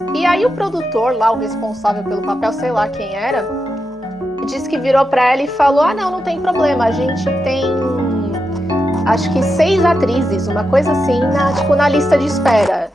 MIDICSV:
0, 0, Header, 1, 7, 480
1, 0, Start_track
1, 0, Tempo, 359281
1, 103, Time_signature, 6, 2, 24, 8
1, 16943, End_track
2, 0, Start_track
2, 0, Title_t, "Celesta"
2, 0, Program_c, 0, 8
2, 8737, Note_on_c, 0, 76, 62
2, 9053, Note_off_c, 0, 76, 0
2, 11621, Note_on_c, 0, 76, 59
2, 11934, Note_off_c, 0, 76, 0
2, 14495, Note_on_c, 0, 76, 63
2, 14812, Note_off_c, 0, 76, 0
2, 16943, End_track
3, 0, Start_track
3, 0, Title_t, "Harp"
3, 0, Program_c, 1, 46
3, 0, Note_on_c, 1, 73, 61
3, 0, Note_on_c, 1, 75, 57
3, 0, Note_on_c, 1, 78, 65
3, 552, Note_off_c, 1, 78, 0
3, 568, Note_on_c, 1, 78, 61
3, 1050, Note_off_c, 1, 75, 0
3, 1066, Note_on_c, 1, 75, 62
3, 1995, Note_off_c, 1, 73, 0
3, 2011, Note_on_c, 1, 73, 58
3, 2481, Note_off_c, 1, 78, 0
3, 2497, Note_on_c, 1, 78, 66
3, 3445, Note_off_c, 1, 78, 0
3, 3461, Note_on_c, 1, 78, 60
3, 3922, Note_off_c, 1, 75, 0
3, 3938, Note_on_c, 1, 75, 54
3, 4413, Note_on_c, 1, 69, 67
3, 4884, Note_off_c, 1, 73, 0
3, 4900, Note_on_c, 1, 73, 56
3, 5368, Note_off_c, 1, 78, 0
3, 5384, Note_on_c, 1, 78, 56
3, 6334, Note_off_c, 1, 78, 0
3, 6350, Note_on_c, 1, 78, 46
3, 6815, Note_off_c, 1, 75, 0
3, 6831, Note_on_c, 1, 75, 50
3, 7294, Note_off_c, 1, 69, 0
3, 7310, Note_on_c, 1, 69, 62
3, 7766, Note_off_c, 1, 73, 0
3, 7782, Note_on_c, 1, 73, 53
3, 8260, Note_off_c, 1, 78, 0
3, 8276, Note_on_c, 1, 78, 53
3, 8754, Note_on_c, 1, 81, 73
3, 8766, Note_off_c, 1, 75, 0
3, 9206, Note_off_c, 1, 78, 0
3, 9222, Note_on_c, 1, 78, 59
3, 9694, Note_on_c, 1, 75, 58
3, 10164, Note_off_c, 1, 69, 0
3, 10180, Note_on_c, 1, 69, 73
3, 10641, Note_off_c, 1, 73, 0
3, 10657, Note_on_c, 1, 73, 61
3, 11121, Note_off_c, 1, 78, 0
3, 11137, Note_on_c, 1, 78, 61
3, 11604, Note_off_c, 1, 81, 0
3, 11620, Note_on_c, 1, 81, 70
3, 12087, Note_off_c, 1, 78, 0
3, 12103, Note_on_c, 1, 78, 63
3, 12577, Note_off_c, 1, 75, 0
3, 12593, Note_on_c, 1, 75, 57
3, 13054, Note_off_c, 1, 69, 0
3, 13070, Note_on_c, 1, 69, 71
3, 13534, Note_off_c, 1, 73, 0
3, 13550, Note_on_c, 1, 73, 63
3, 14008, Note_off_c, 1, 78, 0
3, 14024, Note_on_c, 1, 78, 64
3, 14500, Note_off_c, 1, 81, 0
3, 14516, Note_on_c, 1, 81, 83
3, 14979, Note_off_c, 1, 78, 0
3, 14995, Note_on_c, 1, 78, 61
3, 15453, Note_off_c, 1, 75, 0
3, 15469, Note_on_c, 1, 75, 60
3, 15926, Note_off_c, 1, 69, 0
3, 15942, Note_on_c, 1, 69, 76
3, 16412, Note_off_c, 1, 73, 0
3, 16428, Note_on_c, 1, 73, 62
3, 16897, Note_off_c, 1, 78, 0
3, 16943, Note_off_c, 1, 69, 0
3, 16943, Note_off_c, 1, 73, 0
3, 16943, Note_off_c, 1, 75, 0
3, 16943, Note_off_c, 1, 81, 0
3, 16943, End_track
4, 0, Start_track
4, 0, Title_t, "Grand piano"
4, 0, Program_c, 2, 0
4, 0, Note_on_c, 2, 66, 65
4, 175, Note_off_c, 2, 66, 0
4, 337, Note_on_c, 2, 63, 60
4, 653, Note_off_c, 2, 63, 0
4, 1788, Note_on_c, 2, 61, 60
4, 2097, Note_off_c, 2, 61, 0
4, 2747, Note_on_c, 2, 66, 60
4, 3056, Note_off_c, 2, 66, 0
4, 3221, Note_on_c, 2, 63, 56
4, 3534, Note_off_c, 2, 63, 0
4, 3702, Note_on_c, 2, 73, 68
4, 4015, Note_off_c, 2, 73, 0
4, 4665, Note_on_c, 2, 61, 50
4, 4976, Note_off_c, 2, 61, 0
4, 5621, Note_on_c, 2, 66, 55
4, 5934, Note_off_c, 2, 66, 0
4, 6101, Note_on_c, 2, 63, 50
4, 6414, Note_off_c, 2, 63, 0
4, 6577, Note_on_c, 2, 73, 60
4, 6893, Note_off_c, 2, 73, 0
4, 7546, Note_on_c, 2, 61, 50
4, 7856, Note_off_c, 2, 61, 0
4, 8508, Note_on_c, 2, 66, 52
4, 8731, Note_off_c, 2, 66, 0
4, 8751, Note_on_c, 2, 66, 57
4, 9058, Note_off_c, 2, 66, 0
4, 9228, Note_on_c, 2, 63, 58
4, 9537, Note_off_c, 2, 63, 0
4, 9708, Note_on_c, 2, 73, 73
4, 10017, Note_off_c, 2, 73, 0
4, 10189, Note_on_c, 2, 66, 56
4, 10497, Note_off_c, 2, 66, 0
4, 10663, Note_on_c, 2, 61, 61
4, 10975, Note_off_c, 2, 61, 0
4, 11621, Note_on_c, 2, 66, 61
4, 11934, Note_off_c, 2, 66, 0
4, 12107, Note_on_c, 2, 63, 59
4, 12416, Note_off_c, 2, 63, 0
4, 12583, Note_on_c, 2, 73, 73
4, 12895, Note_off_c, 2, 73, 0
4, 13062, Note_on_c, 2, 66, 61
4, 13375, Note_off_c, 2, 66, 0
4, 13541, Note_on_c, 2, 61, 62
4, 13854, Note_off_c, 2, 61, 0
4, 14501, Note_on_c, 2, 66, 64
4, 14814, Note_off_c, 2, 66, 0
4, 14985, Note_on_c, 2, 63, 65
4, 15296, Note_off_c, 2, 63, 0
4, 15466, Note_on_c, 2, 73, 75
4, 15776, Note_off_c, 2, 73, 0
4, 15943, Note_on_c, 2, 66, 61
4, 16255, Note_off_c, 2, 66, 0
4, 16430, Note_on_c, 2, 61, 63
4, 16738, Note_off_c, 2, 61, 0
4, 16943, End_track
5, 0, Start_track
5, 0, Title_t, "Alto flute"
5, 0, Program_c, 3, 73
5, 8756, Note_on_c, 3, 64, 62
5, 14216, Note_off_c, 3, 64, 0
5, 16943, End_track
6, 0, Start_track
6, 0, Title_t, "Marimba"
6, 0, Program_c, 4, 12
6, 108, Note_on_c, 4, 61, 75
6, 417, Note_off_c, 4, 61, 0
6, 588, Note_on_c, 4, 52, 61
6, 897, Note_off_c, 4, 52, 0
6, 2012, Note_on_c, 4, 57, 60
6, 2331, Note_off_c, 4, 57, 0
6, 2501, Note_on_c, 4, 54, 62
6, 2814, Note_off_c, 4, 54, 0
6, 2988, Note_on_c, 4, 61, 71
6, 3297, Note_off_c, 4, 61, 0
6, 3452, Note_on_c, 4, 52, 56
6, 3771, Note_off_c, 4, 52, 0
6, 4893, Note_on_c, 4, 57, 52
6, 5211, Note_off_c, 4, 57, 0
6, 5379, Note_on_c, 4, 54, 51
6, 5694, Note_off_c, 4, 54, 0
6, 5856, Note_on_c, 4, 61, 64
6, 6173, Note_off_c, 4, 61, 0
6, 6342, Note_on_c, 4, 52, 51
6, 6655, Note_off_c, 4, 52, 0
6, 7788, Note_on_c, 4, 57, 49
6, 8097, Note_off_c, 4, 57, 0
6, 8256, Note_on_c, 4, 54, 49
6, 8572, Note_off_c, 4, 54, 0
6, 8755, Note_on_c, 4, 61, 73
6, 8998, Note_on_c, 4, 57, 60
6, 9059, Note_off_c, 4, 61, 0
6, 9219, Note_on_c, 4, 52, 62
6, 9300, Note_off_c, 4, 57, 0
6, 9469, Note_on_c, 4, 54, 72
6, 9534, Note_off_c, 4, 52, 0
6, 9777, Note_off_c, 4, 54, 0
6, 10443, Note_on_c, 4, 61, 59
6, 10673, Note_on_c, 4, 57, 62
6, 10742, Note_off_c, 4, 61, 0
6, 10979, Note_off_c, 4, 57, 0
6, 11150, Note_on_c, 4, 54, 60
6, 11457, Note_off_c, 4, 54, 0
6, 11620, Note_on_c, 4, 61, 78
6, 11862, Note_on_c, 4, 57, 63
6, 11934, Note_off_c, 4, 61, 0
6, 12109, Note_on_c, 4, 52, 61
6, 12175, Note_off_c, 4, 57, 0
6, 12346, Note_on_c, 4, 54, 72
6, 12417, Note_off_c, 4, 52, 0
6, 12656, Note_off_c, 4, 54, 0
6, 13307, Note_on_c, 4, 61, 60
6, 13545, Note_on_c, 4, 57, 66
6, 13617, Note_off_c, 4, 61, 0
6, 13856, Note_off_c, 4, 57, 0
6, 14029, Note_on_c, 4, 54, 66
6, 14337, Note_off_c, 4, 54, 0
6, 14503, Note_on_c, 4, 61, 77
6, 14747, Note_on_c, 4, 57, 64
6, 14815, Note_off_c, 4, 61, 0
6, 14985, Note_on_c, 4, 52, 64
6, 15056, Note_off_c, 4, 57, 0
6, 15219, Note_on_c, 4, 54, 85
6, 15296, Note_off_c, 4, 52, 0
6, 15534, Note_off_c, 4, 54, 0
6, 16191, Note_on_c, 4, 61, 64
6, 16425, Note_on_c, 4, 57, 65
6, 16498, Note_off_c, 4, 61, 0
6, 16736, Note_off_c, 4, 57, 0
6, 16901, Note_on_c, 4, 54, 66
6, 16943, Note_off_c, 4, 54, 0
6, 16943, End_track
7, 0, Start_track
7, 0, Title_t, "Double bass"
7, 0, Program_c, 5, 43
7, 8742, Note_on_c, 5, 42, 61
7, 16943, Note_off_c, 5, 42, 0
7, 16943, End_track
0, 0, End_of_file